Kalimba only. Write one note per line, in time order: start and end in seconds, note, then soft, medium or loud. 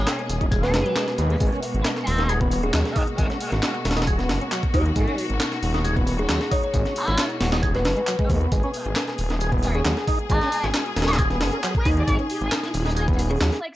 0.63 0.72 B4 medium
0.74 0.81 B4 medium
0.86 0.93 B4 medium
2.63 2.79 G#4 medium
3.53 3.68 F#4 medium
4.74 4.82 D#4 medium
4.86 4.93 D#4 medium
6.19 6.35 G#4 medium
6.52 6.60 C#5 medium
6.64 6.71 C#5 medium
7.75 7.84 B4 medium
7.86 7.93 B4 medium
7.98 8.04 B4 medium
9.75 9.90 G#4 medium
10.64 10.79 F#4 medium
11.86 11.93 D#4 medium
11.97 12.04 D#4 medium
13.30 13.46 G#4 loud